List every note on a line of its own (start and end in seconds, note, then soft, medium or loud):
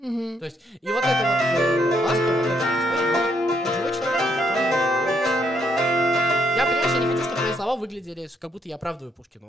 0.86 1.04 C5 medium
1.02 1.38 C3 medium
1.02 1.39 F3 medium
1.02 1.39 A3 medium
1.02 1.41 F4 medium
1.02 1.21 G5 medium
1.24 1.40 F5 medium
1.39 1.56 C3 medium
1.39 1.56 F3 medium
1.39 1.55 A3 medium
1.39 1.54 F4 medium
1.39 1.56 E5 medium
1.55 1.93 C3 soft
1.55 1.93 F3 soft
1.55 1.92 A3 medium
1.55 1.91 F4 soft
1.55 1.77 D5 medium
1.77 1.92 C5 medium
1.91 2.08 F3 soft
1.91 2.07 A3 soft
1.91 2.08 F4 medium
1.91 2.07 A4 medium
2.08 2.42 C3 medium
2.08 2.43 F3 medium
2.08 2.43 A3 medium
2.08 2.44 F4 medium
2.08 2.46 A4 medium
2.43 2.59 C3 medium
2.43 2.59 F3 soft
2.43 2.60 A3 soft
2.43 2.60 F4 soft
2.43 2.62 C5 medium
2.60 2.95 A#2 medium
2.60 2.96 F3 medium
2.60 2.98 C4 medium
2.60 2.97 F4 medium
2.60 3.30 A#4 medium
2.97 3.13 A#2 medium
2.97 3.14 F3 medium
2.97 3.13 C4 medium
2.97 3.13 F4 medium
3.14 3.51 A#2 soft
3.14 3.50 F3 medium
3.14 3.50 C4 medium
3.14 3.47 F4 medium
3.48 3.64 F3 soft
3.48 3.65 C4 soft
3.48 3.66 F4 soft
3.65 4.01 A#2 medium
3.65 4.02 F3 medium
3.65 4.03 C4 medium
3.65 4.03 F4 medium
4.02 4.17 A#2 medium
4.02 4.18 F3 soft
4.02 4.18 C4 medium
4.02 4.20 F4 medium
4.02 4.16 C5 medium
4.14 4.18 F5 medium
4.18 4.53 A#2 medium
4.18 4.54 E3 medium
4.18 4.56 C4 medium
4.18 4.56 G4 medium
4.18 4.39 G5 medium
4.38 4.54 F5 medium
4.54 4.71 A#2 medium
4.54 4.72 E3 medium
4.54 4.71 C4 medium
4.54 4.70 G4 medium
4.54 4.71 E5 medium
4.71 5.09 A#2 soft
4.71 5.09 E3 soft
4.71 5.09 C4 medium
4.71 5.07 G4 medium
4.71 5.09 C5 medium
5.06 5.24 E3 soft
5.06 5.24 C4 soft
5.06 5.25 G4 soft
5.06 5.24 D5 medium
5.22 5.58 A#2 medium
5.22 5.59 E3 medium
5.22 5.61 C4 medium
5.22 5.41 C5 medium
5.26 5.61 G4 medium
5.42 5.56 E5 medium
5.54 5.60 F5 medium
5.59 5.76 A#2 soft
5.59 5.77 E3 medium
5.59 5.77 C4 soft
5.59 5.78 G4 medium
5.59 5.76 E5 medium
5.76 6.12 C3 medium
5.76 6.14 F3 medium
5.76 6.15 A3 medium
5.76 6.16 F4 medium
5.76 6.98 F5 medium
6.13 6.30 C3 medium
6.13 6.29 F3 medium
6.13 6.28 A3 medium
6.13 6.28 F4 medium
6.30 6.67 C3 soft
6.30 6.68 F3 medium
6.30 6.66 A3 medium
6.30 6.65 F4 medium
6.66 6.81 F3 soft
6.66 6.82 A3 soft
6.66 6.82 F4 soft
6.82 7.17 C3 medium
6.82 7.19 F3 medium
6.82 7.20 A3 medium
6.82 7.21 F4 medium
7.18 7.34 C3 medium
7.18 7.36 F3 soft
7.18 7.36 A3 soft
7.18 7.37 F4 medium
7.36 7.52 C3 medium
7.36 7.53 F3 medium
7.36 7.53 A3 medium
7.36 7.53 F4 medium